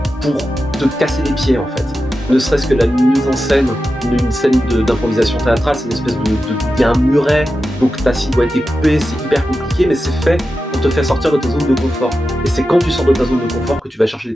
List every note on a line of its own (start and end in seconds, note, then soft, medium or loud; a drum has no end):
0.00 13.79 D#3 medium
0.00 8.29 C4 medium
0.00 0.26 D#4 loud
0.00 2.77 D5 medium
0.00 8.29 G5 medium
0.05 0.21 C2 loud
0.05 0.18 C4 medium
0.05 kick loud
0.05 closed hi-hat medium
0.22 0.30 D#4 medium
0.22 closed hi-hat soft
0.39 0.55 C2 medium
0.39 0.52 C4 medium
0.39 2.67 D4 loud
0.39 closed hi-hat medium
0.57 0.72 C2 medium
0.57 0.70 G4 medium
0.57 closed hi-hat medium
0.74 0.90 C2 loud
0.74 0.82 C4 loud
0.74 snare loud
0.74 closed hi-hat medium
0.91 0.99 C5 medium
0.91 closed hi-hat soft
1.08 1.24 C2 medium
1.08 1.16 C4 medium
1.08 closed hi-hat medium
1.25 1.41 G1 medium
1.25 1.34 D#4 loud
1.25 closed hi-hat medium
1.43 1.59 C2 loud
1.43 1.56 C4 medium
1.43 kick loud
1.43 closed hi-hat medium
1.60 1.68 D#4 medium
1.77 1.93 C2 medium
1.77 1.90 C4 medium
1.77 kick medium
1.77 closed hi-hat medium
1.94 2.10 C2 medium
1.94 2.08 G4 medium
1.94 closed hi-hat medium
2.12 2.27 G1 loud
2.12 2.20 C4 loud
2.12 snare loud
2.12 closed hi-hat medium
2.29 2.37 C5 medium
2.46 2.62 G1 medium
2.46 2.54 C4 medium
2.46 closed hi-hat medium
2.64 2.79 G1 medium
2.64 2.71 D#4 loud
2.64 closed hi-hat medium
2.81 2.96 C2 loud
2.81 8.29 G#3 medium
2.81 2.94 C4 medium
2.81 3.52 G#4 loud
2.81 kick loud
2.81 closed hi-hat medium
2.98 3.06 G4 medium
2.98 closed hi-hat soft
3.15 3.31 C2 medium
3.15 3.28 C4 medium
3.15 closed hi-hat medium
3.32 3.48 C2 medium
3.32 3.46 G#4 medium
3.32 closed hi-hat soft
3.50 3.65 C2 loud
3.50 3.58 C4 loud
3.50 4.89 G4 loud
3.50 snare loud
3.50 closed hi-hat medium
3.67 3.75 C5 medium
3.67 closed hi-hat soft
3.84 4.00 C2 medium
3.84 3.92 C4 medium
3.84 kick medium
3.84 closed hi-hat medium
4.01 4.17 G1 medium
4.01 4.09 G4 loud
4.01 closed hi-hat medium
4.19 4.34 C2 loud
4.19 4.32 C4 medium
4.19 kick loud
4.19 closed hi-hat medium
4.36 4.44 G4 medium
4.53 4.69 C2 medium
4.53 4.66 C4 medium
4.53 closed hi-hat medium
4.70 4.86 C2 medium
4.70 4.83 G#4 medium
4.70 closed hi-hat medium
4.88 5.03 G1 loud
4.88 4.96 C4 loud
4.88 5.77 D#4 loud
4.88 snare loud
4.88 closed hi-hat medium
5.05 5.13 C5 medium
5.22 5.38 C2 medium
5.22 5.30 C4 medium
5.22 closed hi-hat medium
5.39 5.55 C2 medium
5.39 5.47 G4 medium
5.39 closed hi-hat soft
5.57 5.72 C2 loud
5.57 5.70 C4 medium
5.57 kick loud
5.57 closed hi-hat medium
5.74 5.82 G4 medium
5.74 closed hi-hat soft
5.91 6.07 C2 medium
5.91 6.04 C4 medium
5.91 8.19 D#4 loud
5.91 closed hi-hat medium
6.08 6.24 C2 medium
6.08 6.21 G#4 medium
6.08 closed hi-hat soft
6.26 6.41 C2 loud
6.26 6.34 C4 loud
6.26 snare loud
6.26 closed hi-hat medium
6.43 6.51 C5 medium
6.43 closed hi-hat soft
6.60 6.76 C2 medium
6.60 6.68 C4 medium
6.60 closed hi-hat medium
6.77 6.93 G1 medium
6.77 6.85 G4 loud
6.77 closed hi-hat soft
6.95 7.10 C2 loud
6.95 7.08 C4 medium
6.95 kick loud
6.95 closed hi-hat medium
7.12 7.20 G4 medium
7.29 7.45 C2 medium
7.29 7.42 C4 medium
7.29 kick medium
7.29 closed hi-hat medium
7.46 7.62 C2 medium
7.46 7.59 G#4 medium
7.46 closed hi-hat medium
7.63 7.79 G1 loud
7.63 7.72 C4 loud
7.63 snare loud
7.63 closed hi-hat medium
7.81 7.89 C5 medium
7.98 8.14 G1 medium
7.98 8.06 C4 medium
7.98 closed hi-hat medium
8.15 8.31 G1 medium
8.15 8.23 G4 medium
8.15 closed hi-hat soft
8.32 8.48 D#2 loud
8.32 13.79 A#3 medium
8.32 8.46 A#3 medium
8.32 8.78 A#4 loud
8.32 kick loud
8.32 closed hi-hat medium
8.50 8.58 G4 medium
8.50 closed hi-hat soft
8.67 8.83 D#2 medium
8.67 8.80 A#3 medium
8.67 closed hi-hat medium
8.84 9.00 D#2 medium
8.84 8.97 A#4 medium
8.84 closed hi-hat soft
9.01 9.17 D#2 loud
9.01 9.09 A#3 loud
9.01 10.26 G4 loud
9.01 snare loud
9.01 closed hi-hat medium
9.19 9.27 D#5 medium
9.19 closed hi-hat soft
9.36 9.52 D#2 medium
9.36 9.44 A#3 medium
9.36 kick medium
9.36 closed hi-hat medium
9.53 9.69 D#1 medium
9.53 9.61 G4 loud
9.53 closed hi-hat soft
9.71 9.86 D#2 loud
9.71 9.84 A#3 medium
9.71 kick loud
9.71 closed hi-hat medium
9.88 9.96 G4 medium
10.05 10.20 D#2 medium
10.05 10.18 A#3 medium
10.05 closed hi-hat medium
10.22 10.38 D#2 medium
10.22 10.35 A#4 medium
10.22 closed hi-hat soft
10.39 10.55 D#1 loud
10.39 10.47 A#3 loud
10.39 11.45 G4 loud
10.39 snare loud
10.39 closed hi-hat medium
10.57 10.65 D#5 medium
10.74 10.89 D#2 medium
10.74 10.82 A#3 medium
10.74 closed hi-hat medium
10.91 11.07 D#2 medium
10.91 10.99 G4 medium
10.91 closed hi-hat soft
11.08 11.24 D#2 loud
11.08 11.22 A#3 medium
11.08 kick loud
11.08 closed hi-hat medium
11.26 11.34 G4 medium
11.26 closed hi-hat soft
11.43 11.58 D#2 medium
11.43 11.56 A#3 medium
11.43 13.79 F4 loud
11.43 closed hi-hat medium
11.60 11.76 D#2 medium
11.60 11.73 A#4 medium
11.60 closed hi-hat soft
11.77 11.93 D#2 loud
11.77 11.85 A#3 loud
11.77 snare loud
11.77 closed hi-hat medium
11.94 12.03 D#5 medium
11.94 closed hi-hat soft
12.12 12.27 D#2 medium
12.12 12.20 A#3 medium
12.12 closed hi-hat medium
12.29 12.45 D#1 medium
12.29 12.37 G4 loud
12.29 closed hi-hat soft
12.46 12.62 D#2 loud
12.46 12.59 A#3 medium
12.46 kick loud
12.46 closed hi-hat medium
12.64 12.71 G4 medium
12.81 12.97 D#2 medium
12.81 12.94 A#3 medium
12.81 kick medium
12.81 closed hi-hat medium
12.98 13.14 D#2 medium
12.98 13.11 A#4 medium
12.98 closed hi-hat soft
13.15 13.31 D#1 loud
13.15 13.23 A#3 loud
13.15 snare loud
13.15 closed hi-hat medium
13.33 13.40 D#5 medium
13.50 13.65 D#1 medium
13.50 13.58 A#3 medium
13.50 closed hi-hat medium
13.67 13.79 D#1 medium
13.67 13.75 G4 loud
13.67 closed hi-hat soft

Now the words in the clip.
pour te casser les pieds en fait. Ne serait-ce que la mise en scène d'une scène d'improvisation théâtrale, c'est une espèce de, il y a un muret, donc ta scie doit être coupée, c'est hyper compliqué, mais c'est fait pour te faire sortir de ta zone de confort. Et c'est quand tu sors de ta zone de confort que tu vas chercher des